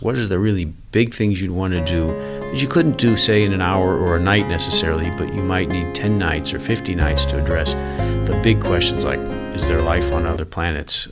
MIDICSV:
0, 0, Header, 1, 5, 480
1, 0, Start_track
1, 0, Key_signature, -5, "major"
1, 0, Tempo, 655022
1, 1293, Time_signature, 4, 2, 24, 8
1, 7595, End_track
2, 0, Start_track
2, 0, Title_t, "Five-string banjo"
2, 0, Program_c, 0, 105
2, 5254, Note_on_c, 0, 72, 68
2, 5368, Note_off_c, 0, 72, 0
2, 5498, Note_on_c, 0, 73, 60
2, 5724, Note_off_c, 0, 73, 0
2, 5857, Note_on_c, 0, 77, 57
2, 5969, Note_off_c, 0, 77, 0
2, 6097, Note_on_c, 0, 77, 65
2, 6323, Note_off_c, 0, 77, 0
2, 6337, Note_on_c, 0, 73, 65
2, 6448, Note_off_c, 0, 73, 0
2, 7176, Note_on_c, 0, 72, 78
2, 7287, Note_off_c, 0, 72, 0
2, 7414, Note_on_c, 0, 73, 66
2, 7595, Note_off_c, 0, 73, 0
2, 7595, End_track
3, 0, Start_track
3, 0, Title_t, "Steel-string acoustic guitar"
3, 0, Program_c, 1, 25
3, 5623, Note_on_c, 1, 66, 79
3, 5860, Note_off_c, 1, 66, 0
3, 5863, Note_on_c, 1, 65, 74
3, 6081, Note_off_c, 1, 65, 0
3, 6103, Note_on_c, 1, 68, 78
3, 6166, Note_off_c, 1, 68, 0
3, 6348, Note_on_c, 1, 65, 86
3, 6826, Note_on_c, 1, 63, 74
3, 6834, Note_off_c, 1, 65, 0
3, 7042, Note_off_c, 1, 63, 0
3, 7061, Note_on_c, 1, 65, 73
3, 7294, Note_off_c, 1, 65, 0
3, 7303, Note_on_c, 1, 65, 90
3, 7595, Note_off_c, 1, 65, 0
3, 7595, End_track
4, 0, Start_track
4, 0, Title_t, "Nylon-string guitar"
4, 0, Program_c, 2, 24
4, 1288, Note_on_c, 2, 49, 58
4, 1527, Note_on_c, 2, 56, 45
4, 1769, Note_on_c, 2, 65, 48
4, 2017, Note_on_c, 2, 60, 48
4, 2249, Note_off_c, 2, 65, 0
4, 2252, Note_on_c, 2, 65, 51
4, 2495, Note_off_c, 2, 56, 0
4, 2498, Note_on_c, 2, 56, 47
4, 2737, Note_off_c, 2, 60, 0
4, 2740, Note_on_c, 2, 60, 42
4, 2977, Note_off_c, 2, 65, 0
4, 2980, Note_on_c, 2, 65, 48
4, 3206, Note_off_c, 2, 49, 0
4, 3214, Note_on_c, 2, 49, 59
4, 3456, Note_off_c, 2, 56, 0
4, 3459, Note_on_c, 2, 56, 47
4, 3692, Note_off_c, 2, 65, 0
4, 3695, Note_on_c, 2, 65, 50
4, 3935, Note_off_c, 2, 60, 0
4, 3938, Note_on_c, 2, 60, 54
4, 4175, Note_off_c, 2, 65, 0
4, 4178, Note_on_c, 2, 65, 54
4, 4417, Note_off_c, 2, 56, 0
4, 4420, Note_on_c, 2, 56, 45
4, 4653, Note_off_c, 2, 60, 0
4, 4656, Note_on_c, 2, 60, 46
4, 4896, Note_off_c, 2, 65, 0
4, 4899, Note_on_c, 2, 65, 46
4, 5124, Note_off_c, 2, 49, 0
4, 5132, Note_on_c, 2, 49, 67
4, 5608, Note_off_c, 2, 56, 0
4, 5611, Note_on_c, 2, 56, 47
4, 5851, Note_off_c, 2, 60, 0
4, 5853, Note_on_c, 2, 60, 58
4, 6091, Note_off_c, 2, 56, 0
4, 6094, Note_on_c, 2, 56, 47
4, 6327, Note_off_c, 2, 60, 0
4, 6330, Note_on_c, 2, 60, 50
4, 6569, Note_off_c, 2, 56, 0
4, 6572, Note_on_c, 2, 56, 51
4, 6809, Note_off_c, 2, 60, 0
4, 6812, Note_on_c, 2, 60, 48
4, 7040, Note_off_c, 2, 49, 0
4, 7049, Note_off_c, 2, 65, 0
4, 7049, Note_on_c, 2, 49, 66
4, 7052, Note_on_c, 2, 65, 58
4, 7524, Note_off_c, 2, 56, 0
4, 7527, Note_on_c, 2, 56, 50
4, 7595, Note_off_c, 2, 49, 0
4, 7595, Note_off_c, 2, 56, 0
4, 7595, Note_off_c, 2, 60, 0
4, 7595, Note_off_c, 2, 65, 0
4, 7595, End_track
5, 0, Start_track
5, 0, Title_t, "Fingered electric bass"
5, 0, Program_c, 3, 33
5, 5132, Note_on_c, 3, 37, 84
5, 5822, Note_off_c, 3, 37, 0
5, 5852, Note_on_c, 3, 32, 75
5, 7021, Note_off_c, 3, 32, 0
5, 7051, Note_on_c, 3, 37, 94
5, 7595, Note_off_c, 3, 37, 0
5, 7595, End_track
0, 0, End_of_file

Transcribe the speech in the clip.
What are the really big things you'd want to do that you couldn't do, say, in an hour or a night necessarily, but you might need 10 nights or 50 nights to address the big questions like is there life on other planets?